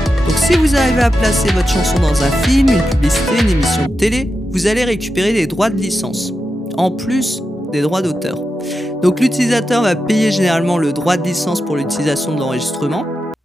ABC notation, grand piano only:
X:1
M:4/4
L:1/16
Q:1/4=126
K:F#m
V:1 name="Grand piano"
c3 e z2 e z2 c2 z f4 | c3 e z2 e z2 c2 B z2 f2 | z16 | z16 |
z16 | z16 | z16 |]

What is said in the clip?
Donc si vous arrivez à placer votre chanson dans un film, une publicité, une émission de télé, vous allez récupérer des droits de licence, en plus des droits d'auteur. Donc l'utilisateur va payer généralement le droit de licence pour l'utilisation de l'enregistrement,